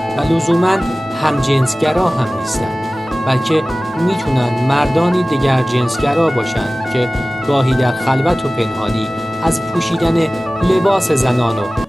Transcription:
Already playing: A2 A3 A4
0.09 snare
0.18 G4
0.23 A4, concert bass drum, snare
0.38 snare
0.51 C#5, snare
0.67 snare
0.76 F#5
0.80 E5, concert bass drum, snare
0.96 snare
1.10 snare
1.23 D5, snare
1.34 C#5 E5
1.39 concert bass drum, snare
1.54 snare
1.62 E5 F#5
1.68 snare
1.82 F#5, snare
1.89 E5
1.95 D5, concert bass drum, snare
2.11 snare
2.24 C#5, snare
2.32 D5
2.39 C#5, snare
2.48 B4
2.54 A4, concert bass drum, snare
2.69 snare
2.82 snare
2.93 B4
2.97 A4
3.08 C#5 E5, concert bass drum, snare
3.41 snare
3.51 E5
3.55 C#5
3.66 B4 E5, concert bass drum, snare
3.82 C#5, snare
3.94 A4 B4
3.98 snare
4.10 A4, snare
4.22 A4 B4
4.27 concert bass drum, snare
4.41 snare
4.56 snare
4.70 snare
4.84 concert bass drum, snare
4.99 snare
5.12 C#5, snare
5.27 snare
5.41 concert bass drum, snare
5.56 snare
5.70 snare
5.81 D5 E5
5.94 F#5
5.98 E5, concert bass drum, snare
6.13 snare
6.28 F#5, snare
6.42 snare
6.56 G5, concert bass drum, snare
6.71 snare
6.80 F#5 A5
6.86 snare
7.01 snare
7.15 concert bass drum, snare
7.30 snare
7.42 E5, snare
7.58 snare
7.71 G5, concert bass drum, snare
8.00 F#5, snare
8.29 E5, concert bass drum, snare
8.44 snare
8.60 snare
8.74 snare
8.88 concert bass drum, snare
9.03 snare
9.18 snare
9.32 snare
9.46 concert bass drum, snare
9.60 snare
9.74 C#5, snare
9.90 snare
9.94 F#5 A5
10.03 E5, concert bass drum, snare
10.19 snare
10.33 snare
10.46 D5
10.56 E5
10.60 C#5, concert bass drum, snare
10.85 F#5
10.89 E5, snare
11.06 snare
11.20 concert bass drum, snare
11.34 snare
11.48 D5, snare
11.58 C#5 E5
11.63 snare
11.71 E5
11.76 C#5, concert bass drum, snare

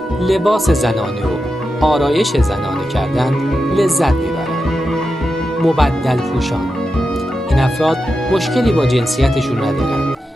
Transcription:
Already playing: B4
0.00 B3 D#4
0.09 B2 F#3 B3 D#4 F#4, bodhran
0.20 bodhran
0.28 F#3 B3 D#4 F#4, bodhran
0.38 B3 D#4 F#4
0.48 bodhran
0.56 B3 D#4 F#4
0.65 B2 F#3 B3 D#4 F#4 C#5 D#5, bodhran
0.85 F#3 B3 D#4 F#4
1.02 F#3 B3 D#4 F#4 D#5 F#5, bodhran
1.06 D#5
1.22 B2 F#3 B3 D#4 F#4 B4 F#5, bodhran
1.42 F#3 B3 D#4 F#4 B4, bodhran
1.60 F#3 B3 D#4 A#4 C#5, bodhran
1.64 F#4
1.80 B2 F#3 B3 D#4 F#4 B4, bodhran
1.99 F#3 B3 D#4 F#4, bodhran
2.17 F#3 B3 D#4 B4 C#5
2.21 F#4
2.28 A#4 C#5
2.37 C#3 E3 C#4 E4 G#4, bodhran
2.56 E3 C#4 E4 G#4
2.74 E3 C#4 E4 G#4 B4 C#5, bodhran
2.87 D#5
2.93 C#3 E3 C#4 E4 G#4 C#5, bodhran
3.12 E3 C#4 E4 G#4, bodhran
3.31 E3 C#4 E4 G#4 B4, bodhran
3.50 C#3 E3 C#4 E4 G#4 C#5, bodhran
3.69 E3 C#4 E4 G#4, bodhran
3.87 E3 C#4 E4 C#5 D#5, bodhran
3.91 G#4
3.99 C#5 D#5
4.07 E3 B3 E4 G#4 B4, bodhran
4.26 E3 B3 E4 G#4
4.45 E3 B3 E4 G#4 C#5, bodhran
4.62 E3 B3 E4 B4 D#5, bodhran
4.67 G#4 B4
4.78 C#5
4.84 E3 B3 E4 G#4 D#5, bodhran
4.90 B4
5.00 E3 B3 A#4 C#5, bodhran
5.05 E4 G#4
5.21 E3 B3 E4 G#4 B4, bodhran
5.41 E3 B3 E4 G#4, bodhran
5.56 E3 B4 C#5, bodhran
5.61 B3 E4 G#4 B4
5.76 F#2 C#3 F#3 A#3 G#4 C#5, bodhran
5.81 C#4 F#4
5.97 F#3 A#3 C#4 F#4
6.17 F#3 A#3 C#4 F#4, bodhran
6.29 B4
6.34 F#2 C#3 F#3 A#3 C#4 A#4 C#5, bodhran
6.38 F#4
6.55 F#3 A#3 C#4 F#4, bodhran
6.70 D#5
6.74 F#3 A#3 C#4 F#4 C#5, bodhran
6.86 E5
6.93 F#2 C#3 F#3 A#3 C#4 F#4 D#5, bodhran
7.12 F#3 A#3 C#4 F#4, bodhran
7.28 F#3 A#3 C#5 F#5, bodhran
7.33 C#4 F#4
7.48 B2 F#3 G#5 A#5, bodhran
7.52 B3 D#4 F#4
7.69 F#3 B3 D#4 F#4
7.87 F#3 B3 D#4 F#4 F#5, bodhran
8.04 B2 F#3 B3 D#4 G#5 A#5, bodhran
8.08 F#4
8.25 F#3 B3 D#4 F#4, bodhran
8.44 F#3 B3 D#4 F#4 F#5, bodhran
8.63 B2 F#3 B3 D#4 F#4 D#5, bodhran
8.83 F#3 B3 D#4 F#4, bodhran
8.99 F#3 B3 D#4 D#5 F#5, bodhran
9.03 F#4 D#5
9.20 C#3 E3 C#4 E4 G#4 E5, bodhran
9.39 E3 C#4 E4 G#4 D#5
9.57 E3 C#4 E4 C#5 F#5, bodhran
9.61 G#4
9.77 C#3 E3 C#4 E4 G#4 D#5, bodhran
9.96 E3 C#4 E4 G#4, bodhran

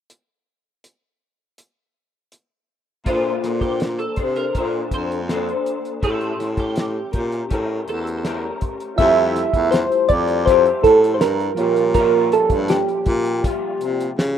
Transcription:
0.10 closed hi-hat
0.84 closed hi-hat
1.58 closed hi-hat
2.32 closed hi-hat
3.04 A#2 A#3 D4 F4 A4 C5, kick, closed hi-hat
3.42 A#2, snare, closed hi-hat
3.61 G4, kick, closed hi-hat
3.80 snare, closed hi-hat
3.99 A4, closed hi-hat
4.16 C3 D4 A4 C5, kick, closed hi-hat
4.36 A#4, closed hi-hat
4.53 A#2 A#3 D4 A4 C5, kick, closed hi-hat
4.91 F2 C5, kick, closed hi-hat
5.12 closed hi-hat
5.27 A#3 D4 A4 C5, snare, closed hi-hat
5.49 closed hi-hat
5.66 closed hi-hat
5.85 closed hi-hat
6.01 A2 A3 C#4 G4 A4, kick, closed hi-hat
6.21 closed hi-hat
6.39 A2, snare, closed hi-hat
6.57 G4, kick, closed hi-hat
6.76 snare, closed hi-hat
7.12 A#2 C#4 G4 A#4, kick, closed hi-hat
7.32 closed hi-hat
7.49 A2 A3 C#4 G4 A#4, kick, closed hi-hat
7.87 E2 A4, closed hi-hat
8.07 closed hi-hat
8.23 A3 C#4 G4 A#4, snare, closed hi-hat
8.61 kick, closed hi-hat
8.80 closed hi-hat
8.96 F2 G3 A3 E4 F4 E5, kick, closed hi-hat
9.01 G4
9.36 snare, closed hi-hat
9.54 E2, kick, closed hi-hat
9.71 C5, snare, closed hi-hat
9.92 closed hi-hat
10.09 F2 D5, kick, closed hi-hat
10.28 closed hi-hat
10.45 F3 E4 G4 C5, kick, closed hi-hat
10.66 closed hi-hat
10.83 A2 A4, kick, closed hi-hat
11.04 closed hi-hat
11.14 C5
11.20 G2 A#4, snare, closed hi-hat
11.40 closed hi-hat
11.55 A#2 F3 A#3 C#4 F4 C#5, closed hi-hat
11.60 G3 G4
11.76 closed hi-hat
11.94 A#2 G3 C#4 A#4, kick, closed hi-hat
11.99 F4
12.32 A4, closed hi-hat
12.50 G2, kick, closed hi-hat
12.68 G4, snare, closed hi-hat
12.89 closed hi-hat
13.06 A#2, kick, closed hi-hat
13.25 closed hi-hat
13.42 A#2 G3 F4, kick, closed hi-hat
13.81 C3, closed hi-hat
14.00 closed hi-hat
14.18 C#3, snare, closed hi-hat

